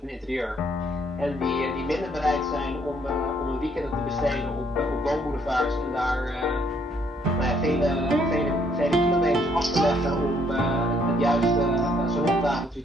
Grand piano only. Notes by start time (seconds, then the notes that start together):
0.58 F2
1.41 C4 F4 A4
2.24 C4 F4 A4
3.09 C4 F4 A4
3.93 A#2
4.75 D4 F4 A#4
5.59 D4 F4 A#4
6.42 D4 F4 A#4
7.26 F2
7.67 C3
8.09 F3
8.50 A3
8.91 F3
9.34 C3
9.75 F3
10.17 C3
10.58 A#2
11.01 F3
11.42 D4
11.83 F3
12.24 D4